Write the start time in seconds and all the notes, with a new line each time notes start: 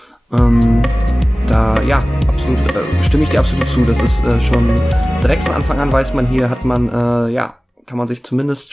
0.37 G#1 D#3 F#3 G#3 B3, kick
0.45 B3
0.51 D#4
0.55 F4
0.61 shaker
0.84 cross-stick
1.00 shaker
1.07 B1, shaker
1.22 kick
1.53 kick, shaker
1.75 D#4, cross-stick
1.91 kick
1.99 C#2, shaker
2.22 F3 G#3 C#4 F4, kick
2.46 shaker
2.69 cross-stick
2.84 shaker
2.92 F2, shaker
3.06 kick
3.15 F2
3.31 cross-stick
3.37 kick, shaker
3.61 C#2, cross-stick
3.84 shaker
3.96 G#4, cross-stick
4.07 B1 B2 D#3 F#3 G#3 A#3 F#4 A#4, kick
4.30 shaker
4.53 cross-stick
4.69 C#5, shaker
4.76 D#2, shaker
4.91 F#5, kick
5.22 kick, shaker
5.29 G#4
5.34 B3
5.46 cross-stick
5.61 kick
5.69 F#1, shaker
5.91 C#3 F#3 A#3 D#5 F5, kick
6.16 shaker
6.34 A#4, cross-stick
6.54 shaker
6.61 A#1, shaker
6.76 F#4, kick
6.84 A#1 A#4
6.89 C#5
7.00 cross-stick
7.04 F#2 D#4, kick, shaker
7.09 F#4
7.31 cross-stick
7.45 kick
7.53 F#2, shaker
7.69 cross-stick